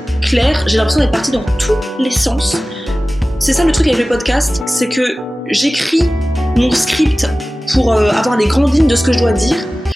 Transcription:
Already playing: B2 B3 D4 A4
0.07 C#2, closed hi-hat
0.29 closed hi-hat
0.43 D2 D3 D4 F#4 C#5, kick, closed hi-hat
0.63 closed hi-hat
0.76 D3 D4 F#4 C#5, closed hi-hat
0.98 A1, kick, closed hi-hat
1.13 snare, closed hi-hat
1.34 G1
1.44 G1 G3 D4 F#4 B4, kick, closed hi-hat
1.67 G3 D4 F#4 B4, closed hi-hat
1.82 closed hi-hat
2.03 closed hi-hat
2.16 B1, kick, closed hi-hat
2.36 G3 D4 F#4 B4, closed hi-hat
2.51 snare, closed hi-hat
2.86 F#1 F#3 C#4 E4 A4, closed hi-hat
3.08 closed hi-hat
3.21 F#3 C#4 E4 A4, kick, closed hi-hat
3.54 F#3 C#4 E4 A4, closed hi-hat
3.77 C#2, kick, closed hi-hat
3.92 snare, closed hi-hat
4.12 A1, closed hi-hat
4.27 A1, closed hi-hat
4.47 F#3 C#4 E4 A4, closed hi-hat
4.59 B2 B3 D4 A4
5.17 B2 B3 D4 A4
5.98 D2 D3 A3 C#4 E4 F#4, kick, closed hi-hat
6.21 closed hi-hat
6.35 D3 A3 C#4 F#4, closed hi-hat
6.56 B1, kick, closed hi-hat
6.71 snare, closed hi-hat
6.90 C#2, closed hi-hat
7.05 C#2 G4, kick, closed hi-hat
7.26 D3 A3 C#4 F#5, closed hi-hat
7.40 closed hi-hat
7.61 closed hi-hat
7.74 D2 F#4, kick, closed hi-hat
7.94 D3 A3 C#4 F#4, closed hi-hat
8.09 snare, closed hi-hat
8.44 D2, closed hi-hat
8.67 closed hi-hat
8.79 E2 E3 B3 D4 E4 G4, kick, closed hi-hat
9.12 E3 G3 B3 D4 F#4, closed hi-hat
9.35 B1, closed hi-hat
9.51 snare, closed hi-hat
9.71 D2
9.85 D2 G4, closed hi-hat

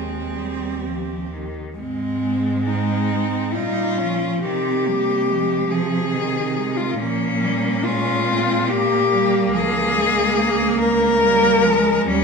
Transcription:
Already playing: D#2 G#3 C4 G#4
0.36 G3
0.84 F3 G4
1.32 D#3
1.78 G#2 G#3 C4
2.66 C4 D#4
3.53 A#2 G3 D#4 F4
3.98 F3 C#4
4.42 C3 D#3 C4 G4
4.86 G3 A#3
5.27 F3 G#3
5.70 F3 G#4
6.14 D#3
6.57 G#3
6.77 F4
6.99 A#2 F3 A#3 C#4
7.43 G3
7.84 G#3 C#4 F4
8.30 C4
8.70 A#3 G4
9.13 G3
9.54 C#2 F3 G#4
9.95 G#3
10.37 A#3
10.78 A#4
11.22 G3 A#3
11.65 F3 G#3
12.07 D#2 G3 C#4

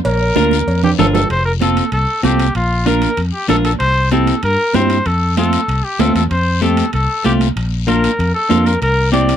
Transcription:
0.05 A#1 A#4, cowbell, high conga, long guiro
0.36 D2 D4 F4 A#4, high conga, short guiro
0.51 high conga, short guiro
0.67 F2, cowbell, long guiro
0.83 G4, low conga, high timbale
0.99 G1 D4 F4 A4 A#4, low conga, low timbale, short guiro
1.14 A4, low conga, low timbale, short guiro
1.30 F1 C5, high conga, high timbale, long guiro
1.45 A#4
1.61 C4 F4 A4, high conga, high timbale, short guiro
1.77 high timbale, short guiro
1.92 C2 A4, high conga, high timbale, long guiro
2.23 C2 C4 F4 G4 A4, high conga, high timbale, short guiro
2.40 high timbale, short guiro
2.55 A#1 F4, high conga, high timbale, long guiro
2.86 D4 F4 A#4, high conga, high timbale, short guiro
3.02 high timbale, short guiro
3.17 F2, high conga, high timbale, long guiro
3.34 G4
3.49 A#1 D4 F4 A4 A#4, high conga, high timbale, low timbale, short guiro
3.65 A4, high timbale, short guiro
3.80 C2 C5, high conga, high timbale, long guiro
4.11 C4 E4 G4 A4, high conga, high timbale, short guiro
4.27 high timbale, short guiro
4.43 G2 A#4, high conga, high timbale, long guiro
4.74 G2 C4 E4 G4 C5, high conga, high timbale, low timbale, short guiro
4.90 high timbale, short guiro
5.06 F2 A4, high conga, high timbale, long guiro
5.37 A3 C4 F4 A4, high conga, high timbale, short guiro
5.53 high timbale, short guiro
5.68 C2, high conga, high timbale, long guiro
5.84 G4
5.99 D2 A3 C4 F4 A4, high conga, high timbale, low timbale, short guiro
6.15 E2 A4, high timbale, short guiro
6.31 F2 C5, high conga, high timbale, long guiro
6.62 A3 C4 G4 A4, high conga, high timbale, short guiro
6.77 high timbale, short guiro
6.93 C2 A4, high conga, high timbale, long guiro
7.24 C2 A3 C4 F4 G4, high conga, high timbale, short guiro
7.41 high timbale, short guiro
7.56 A#1, high conga, high timbale, long guiro
7.87 A#3 D4 F4 A#4, high conga, high timbale, short guiro
8.04 high timbale, short guiro
8.19 F2, high conga, high timbale, long guiro
8.34 A4
8.49 F2 A#3 D4 F4, high conga, high timbale, low timbale, short guiro
8.66 A#4, high timbale, short guiro
8.81 C2 A#4, high conga, high timbale, long guiro
9.12 C4 E4 G4 D5, high conga, high timbale, short guiro
9.29 high timbale, short guiro

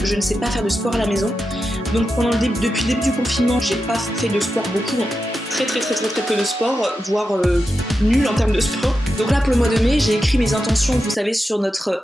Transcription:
0.00 F#1 F#3 A3 C#4 F#4 A4 C#5 F#5 C#6, riser
0.11 closed hi-hat, shaker
0.23 F#1, open hi-hat, shaker
0.34 A3 C#4 F#4 A4 B4, closed hi-hat, shaker
0.46 F#1, snare, closed hi-hat, shaker
0.58 closed hi-hat, shaker
0.69 C#2 A3 C#4 F#4 A4 E5, open hi-hat, shaker
0.81 closed hi-hat, shaker
0.92 F#1, snare, closed hi-hat, shaker
1.04 A3 C#4 F#4 A4 C#5, closed hi-hat, shaker
1.15 F#1 F#3 A3 C#4 F#4 C#5, open hi-hat, shaker
1.27 C#5, closed hi-hat, shaker
1.39 F#1 E5, snare, closed hi-hat, shaker
1.50 A3 C#4 F#4 A4 C#5, closed hi-hat, shaker
1.62 F#1, open hi-hat, shaker
1.74 closed hi-hat, shaker
1.84 C#2 E3 G#3 C#4 E4 G#4 C#5 E5, snare, closed hi-hat, shaker
1.97 closed hi-hat, shaker
2.09 C#2 E5, open hi-hat, shaker
2.20 G#3 C#4 E4 G#4 B4 E5, closed hi-hat, shaker
2.32 C#2, snare, closed hi-hat, shaker
2.44 closed hi-hat, shaker
2.55 G#1 G#3 C#4 E4 G#4 E5, open hi-hat, shaker
2.67 closed hi-hat, shaker
2.78 C#2, snare, closed hi-hat, shaker
2.90 G#3 C#4 E4 G#4 C#5 E5, closed hi-hat, shaker
3.00 C#2 E3 G#3 C#4 E4, open hi-hat, shaker
3.13 closed hi-hat, shaker
3.25 C#2, snare, closed hi-hat, shaker
3.37 G#3 C#4 E4 G#4 C#5, closed hi-hat, shaker
3.48 C#2, open hi-hat, shaker
3.60 closed hi-hat, shaker
3.70 A1 A2 E3 A3 C#4 E4 A4 C#5 E5, snare, closed hi-hat, shaker
3.83 closed hi-hat, shaker
3.95 A1, snare, open hi-hat, shaker
4.06 A3 C#4 E4 A4 B4, closed hi-hat, shaker
4.18 A1, snare, closed hi-hat, shaker
4.30 closed hi-hat, shaker
4.41 E2 A3 C#4 E4 A4 F#5, snare, open hi-hat, shaker
4.53 closed hi-hat, shaker
4.63 A1 A2 E3 A3 C#4 E4 A4 C#5, snare, closed hi-hat, shaker
4.76 closed hi-hat, shaker
4.88 A1 C#5, snare, open hi-hat, shaker
4.99 A3 C#4 E4 A4 B4 C#5, closed hi-hat, shaker
5.11 A1 E5, snare, closed hi-hat, shaker
5.23 closed hi-hat, shaker
5.34 A1 A3 C#4 E4 A4 F#5, snare, open hi-hat, shaker
5.46 closed hi-hat, shaker
5.56 B1 A2 D#3 A3 C#4 D#4 A4 B4 C#5 D#5 F#5 D#6, snare, closed hi-hat, shaker
5.69 snare, closed hi-hat, shaker
5.81 B1 D#5, snare, open hi-hat, shaker
5.92 A3 C#4 D#4 A4 B4, snare, closed hi-hat, shaker
6.03 B1 A2 D#3 A3 C#4 D#4 A4 C#5, snare, closed hi-hat, shaker
6.16 F#5, snare, closed hi-hat, shaker
6.27 F#1, snare, open hi-hat, shaker
6.39 A3 C#4 D#4 A4 B4, snare, closed hi-hat, shaker
7.44 F#1 C#3 F#3 A3 C#4 F#4 A4 C#5, kick, closed hi-hat, crash, shaker
7.55 closed hi-hat
7.67 F#1, open hi-hat, shaker
7.79 A3 C#4 F#4 A4 B4, closed hi-hat, shaker
7.90 F#1, kick, snare, closed hi-hat, shaker
8.13 C#2 A3 C#4 F#4 A4 E5, finger snap, open hi-hat, shaker
8.25 closed hi-hat, shaker
8.37 F#2, kick, closed hi-hat, shaker
8.48 A3 C#4 F#4 A4 C#5, closed hi-hat
8.60 F#1, open hi-hat, shaker
8.71 closed hi-hat, shaker
8.83 F#1, kick, snare, closed hi-hat, shaker
8.95 A3 C#4 F#4 A4 C#5
9.06 F#1, finger snap, open hi-hat, shaker
9.18 closed hi-hat, shaker
9.30 C#2 E3 G#3 E4 G#4, kick, closed hi-hat, shaker
9.41 closed hi-hat
9.53 C#2, open hi-hat, shaker
9.64 G#3 C#4 E4 G#4 B4, closed hi-hat, shaker
9.76 C#2, kick, snare, closed hi-hat, shaker
9.99 G#1 G#3 C#4 E4 G#4 E5, open hi-hat, shaker
10.11 closed hi-hat, shaker
10.23 G#1, kick, closed hi-hat, shaker
10.34 G#3 C#4 E4 G#4 C#5, closed hi-hat
10.46 C#2, open hi-hat, shaker
10.57 closed hi-hat, shaker
10.69 C#2, kick, snare, closed hi-hat, shaker
10.81 G#3 C#4 E4 G#4 C#5
10.92 C#2, finger snap, open hi-hat, shaker
11.04 closed hi-hat, shaker

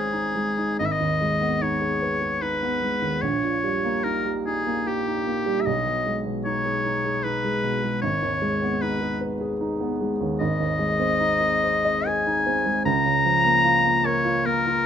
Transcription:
Already playing: G#1 G#3 C4 C#4 D#4 G#4
0.13 D#4
0.35 G#3
0.58 D#4
0.79 G#1 D#5
0.86 E5
0.92 D#5
1.00 D#2
1.21 G#3
1.41 B3
1.62 D#4 C#5
1.81 G#4
2.02 B4
2.21 G#4
2.42 D#4 B4
2.63 B3
2.82 G#3
3.02 D#2
3.21 A#1 C#5
3.43 A#2
3.64 G3
3.84 A#3
4.04 D#4 A#4
4.25 G4
4.46 D#4 G#4
4.67 A#3
4.87 G4
5.07 D#4
5.27 A#3
5.46 G3
5.61 E5
5.66 B1 D#5
5.86 B2
6.06 G#3
6.26 B2
6.45 D#4 C#5
6.65 G#4
6.85 D#4
7.05 G#4
7.23 D#4 B4
7.45 G#3
7.64 B2
7.83 G#3
8.02 G#1 C#5
8.22 D#2
8.42 G#3
8.62 B3
8.81 D#4 B4
9.01 G#4
9.21 B4
9.41 G#4
9.61 D#4
9.81 B3
10.01 G#3
10.21 D#2
10.39 G#1 D#5
10.60 D#2
10.79 G#3
11.00 C4
11.20 D#4
11.41 G#4
11.63 C5
11.85 D#5
12.06 G#4 G#5
12.27 D#4
12.46 C4
12.66 G#3
12.85 C#2 A#5
13.05 C#3
13.25 F3
13.45 A#3
13.65 F4
13.84 A#3
14.05 A#4 C#5
14.25 F4
14.45 A#3 A#4
14.66 F4

